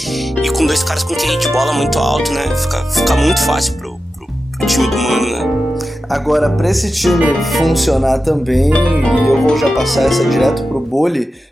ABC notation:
X:1
M:4/4
L:1/8
Q:"Swing" 1/4=198
K:Fmix
V:1 name="Hollow-body jazz guitar"
z2 G2 A3 B | c d2 z3 B2 | c3 d e f2 z | z6 [_A,_A] [=A,=A] |
[_A,_A] [=A,=A] z6 | z6 [_A,_A] [B,B] | [_A,_A] [B,B] z6 | z d c B A C E G |
A G F D E z3 |]
V:2 name="Grand piano"
[E,B,CG]3 z4 z | z3 [D,_A,B,F]3 z2 | z3 [E,A,CF] z2 [E,A,CD] z | z6 [E,A,CF] z |
z [E,CD^F] z [E,CDA]3 z2 | z2 [F,B,DG] z4 z | z2 [=E,B,CG] z4 z | z3 [E,A,CF]3 z2 |
z [E,A,CF] z [E,A,CF]3 z2 |]
V:3 name="Tenor saxophone"
z2 B,2 C3 D | F F2 z3 D2 | E3 F A A2 z | z6 C C |
C C z6 | z6 B, D | B, D z6 | z F E D C E, A, B, |
C B, A, F, A, z3 |]
V:4 name="Upright bass" clef=bass
C,,4 F,,3 z | B,,,4 F,,,4 | F,,,4 C,,4 | F,,3 z C,,4 |
D,,4 A,,,4 | G,,,2 _A,,,2 D,,2 =B,,,2 | C,,4 G,,,2 C,,2 | F,,,4 A,,,3 z |
C,,2 C,2 A,,,3 z |]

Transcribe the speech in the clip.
e com dois caras com QI de bola muito alto, né? Fica, fica muito fácil pro, pro, pro time do Mano, né? Agora, para esse time funcionar também, e eu vou já passar essa direto pro Boli,